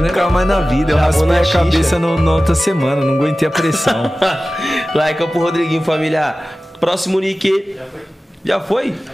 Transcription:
0.00 1.30 B4 loud
0.00 0.19 D5 medium
0.00 0.40 E5 medium
0.09 cajon slap loud
0.20 1.19 D5 medium
0.30 0.90 E1 loud
0.30 cajon bass loud
0.41 0.92 E5 medium
0.50 2.11 F#5 medium
0.50 cajon slap soft
0.62 cajon slap soft
0.71 cajon slap soft
0.92 1.12 D2 loud
0.92 1.54 E5 loud
0.92 cajon bass loud
1.13 1.46 D2 loud
1.13 1.40 C#5 medium
1.13 cajon bass medium
1.34 2.14 D5 medium
1.34 cajon slap soft
1.45 1.54 A2 loud
1.55 1.95 D2 loud
1.55 3.20 E5 medium
1.55 cajon bass medium
1.75 cajon slap loud
1.87 4.06 A4 medium
1.96 cajon slap medium
2.08 2.23 C#5 medium
2.17 2.37 D2 loud
2.17 2.86 D5 medium
2.17 cajon bass loud
2.38 2.58 D2 loud
2.38 cajon bass loud
2.59 4.64 B4 medium
2.80 3.07 C#5 medium
3.01 3.52 D5 medium
3.21 3.73 E5 medium
3.53 4.45 D5 medium
3.74 4.25 E5 medium
3.84 4.88 F#5 medium
4.25 4.68 E5 loud
4.46 5.40 D5 medium
4.68 5.92 E5 medium
4.88 6.49 F#5 medium
5.20 7.25 B4 medium
5.40 7.25 D5 medium
5.92 7.64 E5 medium

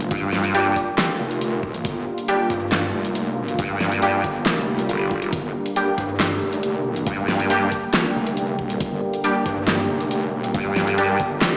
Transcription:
0.00 11.57 D3 medium
0.00 11.57 G3 medium
0.00 11.57 A#3 medium
0.00 5.31 F4 medium
0.00 closed hi-hat medium
0.11 0.75 G2 loud
0.11 kick loud
0.11 closed hi-hat medium
0.33 snare medium
0.44 closed hi-hat medium
0.54 0.75 G3 medium
0.54 0.74 D4 medium
0.54 0.75 G4 loud
0.54 closed hi-hat medium
0.76 kick medium
0.76 closed hi-hat soft
0.98 snare loud
0.98 clap medium
0.98 closed hi-hat medium
1.20 1.83 F1 loud
1.31 closed hi-hat medium
1.41 closed hi-hat medium
1.63 kick medium
1.74 closed hi-hat medium
1.85 2.05 G1 loud
1.85 kick loud
1.85 closed hi-hat medium
2.18 closed hi-hat medium
2.28 2.48 G3 medium
2.28 2.48 D4 medium
2.28 2.48 G4 loud
2.28 closed hi-hat medium
2.50 2.92 G2 loud
2.50 kick medium
2.50 closed hi-hat medium
2.72 snare loud
2.72 clap medium
2.72 closed hi-hat medium
2.94 3.57 F1 loud
3.05 closed hi-hat medium
3.15 closed hi-hat medium
3.48 closed hi-hat medium
3.59 4.22 G2 medium
3.59 kick loud
3.59 closed hi-hat medium
3.81 snare medium
3.92 closed hi-hat medium
4.02 4.22 G3 medium
4.02 4.22 D4 medium
4.02 4.22 G4 loud
4.02 closed hi-hat medium
4.24 4.44 G1 loud
4.24 kick medium
4.24 closed hi-hat medium
4.46 4.88 F1 loud
4.46 snare loud
4.46 clap medium
4.46 closed hi-hat medium
4.46 swell medium
4.79 closed hi-hat medium
4.89 5.31 G1 medium
4.89 closed hi-hat medium
5.11 kick medium
5.22 closed hi-hat medium
5.33 5.53 G1 loud
5.33 11.57 G4 medium
5.33 kick loud
5.33 closed hi-hat medium
5.66 closed hi-hat medium
5.76 5.96 G3 medium
5.76 5.96 D4 medium
5.76 5.96 G4 loud
5.76 closed hi-hat medium
5.98 6.40 G2 loud
5.98 kick medium
5.98 closed hi-hat medium
6.20 snare loud
6.20 clap medium
6.20 closed hi-hat medium
6.41 7.05 F1 loud
6.53 closed hi-hat medium
6.63 closed hi-hat medium
6.96 closed hi-hat medium
7.07 7.70 G2 loud
7.07 kick loud
7.07 closed hi-hat medium
7.28 snare medium
7.40 closed hi-hat medium
7.50 7.70 G3 medium
7.50 7.70 D4 medium
7.50 7.70 G4 loud
7.50 closed hi-hat medium
7.72 kick medium
7.72 closed hi-hat medium
7.94 snare loud
7.94 clap medium
7.94 closed hi-hat medium
8.15 8.60 F1 loud
8.27 closed hi-hat medium
8.37 closed hi-hat medium
8.59 8.79 E1 loud
8.59 kick medium
8.70 closed hi-hat medium
8.80 9.01 G1 loud
8.80 kick loud
8.80 closed hi-hat medium
9.14 closed hi-hat medium
9.24 9.44 G3 medium
9.24 9.44 D4 medium
9.24 9.44 G4 loud
9.24 closed hi-hat medium
9.46 9.88 G2 loud
9.46 kick medium
9.46 closed hi-hat medium
9.67 snare loud
9.67 clap medium
9.67 closed hi-hat medium
9.89 10.34 F1 loud
10.01 closed hi-hat medium
10.11 closed hi-hat medium
10.34 10.53 E1 loud
10.44 closed hi-hat medium
10.54 11.18 G2 medium
10.54 kick loud
10.54 closed hi-hat medium
10.76 snare medium
10.87 closed hi-hat medium
10.98 11.18 G3 medium
10.98 11.18 D4 medium
10.98 11.18 G4 loud
10.98 closed hi-hat medium
11.20 11.40 G1 loud
11.20 kick medium
11.20 closed hi-hat soft
11.41 11.57 G1 medium
11.41 snare loud
11.41 clap medium
11.41 closed hi-hat medium

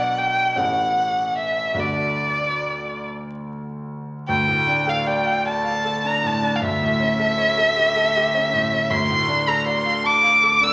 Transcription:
0.00 0.53 B1 medium
0.00 0.52 B3 soft
0.00 0.52 D4 medium
0.00 0.53 F#4 soft
0.00 0.19 F#5 medium
0.18 0.58 G5 medium
0.56 1.75 A1 soft
0.56 1.75 C#4 soft
0.56 1.75 E4 soft
0.56 1.76 A4 soft
0.56 1.38 F#5 medium
1.38 1.81 E5 medium
1.74 4.22 D2 soft
1.74 4.22 D4 soft
1.74 4.23 F#4 soft
1.74 4.24 A4 soft
1.80 3.05 D5 medium
4.28 6.58 D2 medium
4.28 4.91 G5 medium
4.48 4.79 A2 soft
4.67 4.99 D4 medium
4.87 5.18 A4 medium
4.87 5.09 F5 medium
5.06 5.38 D5 medium
5.06 5.46 G5 medium
5.25 5.57 F5 medium
5.45 5.77 D5 medium
5.45 6.08 A5 medium
5.64 5.96 F5 medium
5.85 6.16 A4 medium
6.05 6.36 D4 soft
6.05 6.28 A#5 medium
6.23 6.54 A2 medium
6.23 6.57 A5 medium
6.42 6.62 D4 soft
6.55 6.63 F5 medium
6.61 8.87 D2 medium
6.61 8.92 E5 loud
6.81 7.12 A2 medium
7.00 7.31 C#4 medium
7.19 7.50 A4 medium
7.38 7.69 C#5 medium
7.58 7.88 A4 medium
7.76 8.07 G4 medium
7.96 8.27 A4 medium
8.16 8.46 G4 medium
8.34 8.65 C#4 medium
8.53 8.83 A2 medium
8.71 8.91 C#4 medium
8.90 10.72 D2 medium
8.90 9.50 C6 loud
9.10 9.40 A2 medium
9.28 9.59 D4 medium
9.48 9.78 A4 medium
9.48 9.66 A#5 medium
9.66 9.97 D5 medium
9.66 10.07 C6 medium
9.85 10.16 F5 medium
10.04 10.35 A5 medium
10.04 10.65 D6 loud
10.23 10.54 F5 medium
10.43 10.72 A4 medium
10.61 10.72 D4 medium
10.61 10.72 E6 loud

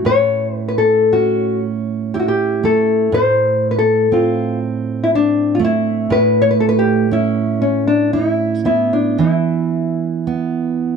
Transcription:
0.00 2.63 A3 soft
0.00 1.11 C#4 soft
0.00 2.14 E4 soft
0.05 3.11 A2 soft
0.05 0.55 C#5 medium
0.55 0.68 B4 medium
0.68 0.76 B4 soft
0.78 1.13 A4 medium
1.12 3.23 C#4 soft
1.12 1.60 F#4 medium
2.14 3.23 E4 soft
2.14 2.19 G4 medium
2.20 2.26 F#4 soft
2.28 2.65 G4 medium
2.63 5.59 A3 soft
2.63 3.14 A4 medium
3.12 6.09 A2 medium
3.12 3.71 C5 medium
3.71 3.78 B4 medium
3.79 4.09 A4 medium
4.12 6.20 C4 soft
4.12 4.58 F4 medium
5.04 5.10 E4 medium
5.15 5.57 D4 medium
5.55 5.60 F4 soft
5.59 8.65 A3 soft
5.64 6.14 E4 medium
6.10 9.18 A2 medium
6.10 6.41 B4 medium
6.42 6.50 C#5 medium
6.51 6.59 B4 medium
6.60 6.68 A4 medium
6.69 6.77 B4 medium
6.79 7.12 G4 medium
7.11 9.29 C#4 soft
7.11 7.61 E4 medium
7.62 7.87 C#4 medium
7.87 8.13 D4 medium
8.13 8.65 E4 medium
8.13 10.96 E4 soft
8.65 10.27 B3 soft
8.65 8.93 E4 medium
8.93 9.19 D4 medium
9.18 10.96 E3 medium
9.18 10.96 E4 medium
10.27 10.96 B3 soft

